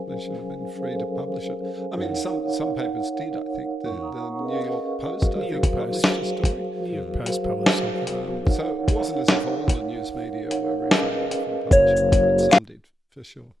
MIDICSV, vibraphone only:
0, 0, Header, 1, 2, 480
1, 0, Start_track
1, 0, Tempo, 810811
1, 1171, Time_signature, 4, 2, 24, 8
1, 7450, End_track
2, 0, Start_track
2, 0, Title_t, "Vibraphone"
2, 0, Program_c, 0, 11
2, 0, Control_c, 0, 64, 127
2, 0, Note_on_c, 0, 54, 66
2, 0, Note_on_c, 0, 61, 64
2, 0, Note_on_c, 0, 68, 61
2, 0, Note_on_c, 0, 70, 60
2, 0, Note_on_c, 0, 72, 61
2, 0, Note_on_c, 0, 77, 78
2, 0, Note_on_c, 0, 80, 76
2, 182, Note_off_c, 0, 54, 0
2, 186, Note_off_c, 0, 61, 0
2, 189, Note_off_c, 0, 68, 0
2, 194, Note_off_c, 0, 70, 0
2, 197, Note_off_c, 0, 72, 0
2, 202, Note_off_c, 0, 80, 0
2, 442, Note_on_c, 0, 54, 65
2, 450, Note_on_c, 0, 61, 66
2, 456, Note_on_c, 0, 68, 62
2, 463, Note_on_c, 0, 69, 53
2, 474, Note_on_c, 0, 72, 68
2, 481, Note_off_c, 0, 77, 0
2, 481, Note_on_c, 0, 77, 74
2, 503, Note_on_c, 0, 70, 70
2, 506, Note_off_c, 0, 69, 0
2, 971, Note_off_c, 0, 54, 0
2, 974, Note_off_c, 0, 61, 0
2, 978, Note_off_c, 0, 68, 0
2, 986, Note_off_c, 0, 72, 0
2, 990, Note_off_c, 0, 77, 0
2, 1001, Note_off_c, 0, 70, 0
2, 1157, Note_on_c, 0, 63, 75
2, 1167, Note_on_c, 0, 70, 64
2, 1176, Note_on_c, 0, 73, 67
2, 1180, Control_c, 0, 64, 0
2, 1186, Note_on_c, 0, 77, 60
2, 1195, Note_on_c, 0, 78, 74
2, 1277, Control_c, 0, 64, 127
2, 1354, Note_off_c, 0, 63, 0
2, 1359, Note_off_c, 0, 70, 0
2, 1363, Note_off_c, 0, 73, 0
2, 1368, Note_off_c, 0, 77, 0
2, 1373, Note_off_c, 0, 78, 0
2, 1404, Note_on_c, 0, 63, 71
2, 1414, Note_on_c, 0, 70, 64
2, 1424, Note_on_c, 0, 73, 67
2, 1432, Note_on_c, 0, 77, 64
2, 1444, Note_on_c, 0, 78, 86
2, 2103, Note_off_c, 0, 63, 0
2, 2108, Note_off_c, 0, 70, 0
2, 2113, Note_off_c, 0, 73, 0
2, 2117, Note_off_c, 0, 77, 0
2, 2123, Note_off_c, 0, 78, 0
2, 2282, Note_on_c, 0, 85, 61
2, 2287, Note_on_c, 0, 78, 48
2, 2367, Note_off_c, 0, 85, 0
2, 2369, Note_off_c, 0, 78, 0
2, 2381, Note_on_c, 0, 87, 63
2, 2387, Note_on_c, 0, 82, 50
2, 2520, Note_off_c, 0, 87, 0
2, 2523, Note_off_c, 0, 82, 0
2, 2537, Note_on_c, 0, 85, 54
2, 2539, Note_on_c, 0, 78, 51
2, 2598, Note_on_c, 0, 61, 79
2, 2608, Note_on_c, 0, 68, 76
2, 2616, Note_on_c, 0, 70, 75
2, 2618, Control_c, 0, 64, 0
2, 2621, Note_on_c, 0, 71, 77
2, 2631, Note_on_c, 0, 75, 73
2, 2640, Note_on_c, 0, 77, 94
2, 2707, Control_c, 0, 64, 127
2, 2758, Note_off_c, 0, 85, 0
2, 2759, Note_off_c, 0, 78, 0
2, 3014, Note_off_c, 0, 61, 0
2, 3019, Note_off_c, 0, 68, 0
2, 3023, Note_off_c, 0, 70, 0
2, 3026, Note_off_c, 0, 71, 0
2, 3031, Note_off_c, 0, 75, 0
2, 3035, Note_off_c, 0, 77, 0
2, 3075, Note_on_c, 0, 54, 66
2, 3085, Note_on_c, 0, 66, 66
2, 3090, Note_on_c, 0, 68, 69
2, 3098, Note_on_c, 0, 70, 74
2, 3100, Control_c, 0, 64, 0
2, 3105, Note_on_c, 0, 72, 63
2, 3113, Note_on_c, 0, 77, 80
2, 3189, Control_c, 0, 64, 127
2, 3273, Note_off_c, 0, 54, 0
2, 3277, Note_off_c, 0, 66, 0
2, 3280, Note_off_c, 0, 68, 0
2, 3284, Note_off_c, 0, 70, 0
2, 3288, Note_off_c, 0, 72, 0
2, 3292, Note_off_c, 0, 77, 0
2, 3315, Note_on_c, 0, 54, 70
2, 3321, Note_on_c, 0, 66, 65
2, 3330, Note_on_c, 0, 68, 66
2, 3338, Note_on_c, 0, 70, 61
2, 3344, Note_on_c, 0, 72, 61
2, 3354, Note_on_c, 0, 77, 77
2, 4018, Note_off_c, 0, 54, 0
2, 4021, Note_off_c, 0, 66, 0
2, 4026, Note_off_c, 0, 68, 0
2, 4030, Note_off_c, 0, 70, 0
2, 4033, Note_off_c, 0, 72, 0
2, 4038, Note_off_c, 0, 77, 0
2, 4275, Note_on_c, 0, 54, 72
2, 4284, Note_on_c, 0, 66, 69
2, 4292, Note_on_c, 0, 68, 66
2, 4301, Note_on_c, 0, 70, 67
2, 4308, Note_on_c, 0, 72, 69
2, 4315, Note_on_c, 0, 77, 81
2, 4807, Note_off_c, 0, 54, 0
2, 4812, Note_off_c, 0, 66, 0
2, 4815, Note_off_c, 0, 68, 0
2, 4820, Note_off_c, 0, 70, 0
2, 4824, Note_off_c, 0, 72, 0
2, 4827, Note_off_c, 0, 77, 0
2, 4994, Note_on_c, 0, 63, 76
2, 5002, Note_on_c, 0, 70, 62
2, 5011, Note_on_c, 0, 73, 69
2, 5018, Control_c, 0, 64, 0
2, 5022, Note_on_c, 0, 77, 64
2, 5030, Note_on_c, 0, 78, 79
2, 5119, Control_c, 0, 64, 127
2, 5192, Note_off_c, 0, 63, 0
2, 5196, Note_off_c, 0, 70, 0
2, 5201, Note_off_c, 0, 73, 0
2, 5206, Note_off_c, 0, 77, 0
2, 5210, Note_off_c, 0, 78, 0
2, 5234, Note_on_c, 0, 63, 74
2, 5245, Note_on_c, 0, 70, 66
2, 5255, Note_on_c, 0, 73, 64
2, 5266, Note_on_c, 0, 77, 65
2, 5274, Note_on_c, 0, 78, 82
2, 5938, Note_off_c, 0, 63, 0
2, 5943, Note_off_c, 0, 70, 0
2, 5948, Note_off_c, 0, 73, 0
2, 5954, Note_off_c, 0, 77, 0
2, 5958, Note_off_c, 0, 78, 0
2, 6193, Note_on_c, 0, 63, 72
2, 6202, Note_on_c, 0, 70, 78
2, 6212, Note_on_c, 0, 73, 69
2, 6221, Note_on_c, 0, 77, 63
2, 6231, Note_on_c, 0, 78, 78
2, 6440, Note_on_c, 0, 61, 84
2, 6442, Note_off_c, 0, 63, 0
2, 6446, Note_off_c, 0, 70, 0
2, 6447, Note_on_c, 0, 68, 75
2, 6452, Note_off_c, 0, 73, 0
2, 6453, Note_on_c, 0, 70, 76
2, 6456, Note_off_c, 0, 77, 0
2, 6460, Control_c, 0, 64, 0
2, 6460, Note_on_c, 0, 71, 77
2, 6461, Note_off_c, 0, 78, 0
2, 6468, Note_on_c, 0, 75, 72
2, 6479, Note_on_c, 0, 77, 84
2, 6549, Control_c, 0, 64, 127
2, 6855, Note_off_c, 0, 61, 0
2, 6858, Note_off_c, 0, 68, 0
2, 6862, Note_off_c, 0, 70, 0
2, 6865, Note_off_c, 0, 71, 0
2, 6869, Note_off_c, 0, 75, 0
2, 6874, Note_off_c, 0, 77, 0
2, 6916, Note_on_c, 0, 54, 70
2, 6924, Note_on_c, 0, 66, 65
2, 6932, Note_on_c, 0, 68, 61
2, 6940, Control_c, 0, 64, 0
2, 6941, Note_on_c, 0, 70, 65
2, 6948, Note_on_c, 0, 72, 67
2, 6954, Note_on_c, 0, 77, 79
2, 7033, Control_c, 0, 64, 127
2, 7113, Note_off_c, 0, 54, 0
2, 7117, Note_off_c, 0, 66, 0
2, 7121, Note_off_c, 0, 68, 0
2, 7126, Note_off_c, 0, 70, 0
2, 7129, Note_off_c, 0, 72, 0
2, 7132, Note_off_c, 0, 77, 0
2, 7155, Note_on_c, 0, 54, 73
2, 7165, Note_on_c, 0, 66, 70
2, 7171, Note_on_c, 0, 68, 66
2, 7180, Note_on_c, 0, 70, 68
2, 7186, Note_on_c, 0, 73, 68
2, 7192, Note_on_c, 0, 77, 72
2, 7450, Note_off_c, 0, 54, 0
2, 7450, Note_off_c, 0, 66, 0
2, 7450, Note_off_c, 0, 68, 0
2, 7450, Note_off_c, 0, 70, 0
2, 7450, Note_off_c, 0, 73, 0
2, 7450, Note_off_c, 0, 77, 0
2, 7450, End_track
0, 0, End_of_file